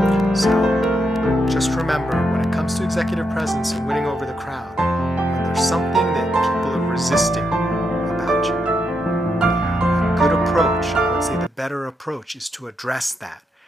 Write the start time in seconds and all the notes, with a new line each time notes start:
Already playing: A#1 D3 F3 G3 F4 G4 C5
0.02 A#4
0.42 C2 C3 F3 A3 C4 F4 A4
0.63 C5
0.83 A#4
1.23 C2 C3 E3 G3 A4
1.27 C4
1.90 G4
2.12 F2 C3 F3 A3 C4 F4
3.47 G4 G5
3.91 A4 F5 A5
4.78 F2 C5 A5 C6
4.99 C3
5.17 F3 G4 G5
5.39 A3
5.57 C4 A4 F5 A5
5.78 F4
5.95 C4 A#4 A#5
6.17 A3
6.34 C4 C5 A5 C6
6.54 A3
6.75 F3
6.95 C3
7.12 A1 D5 D6
7.33 A2
7.51 F3 C5 A5 C6
7.71 A3
7.90 C4
8.10 F4
8.28 A4 D5 D6
8.49 F4
8.66 A4 E5 E6
8.88 C4
9.06 F3
9.25 A2
9.41 A#1 F5 D6 F6
9.62 F2
9.81 F3 C5 C6
10.01 A3
10.19 D4 D5 A#5 D6
10.41 F4
10.58 A4 E5 E6
10.78 F4
10.95 A4 F5 D6 F6
11.14 D4
11.33 F3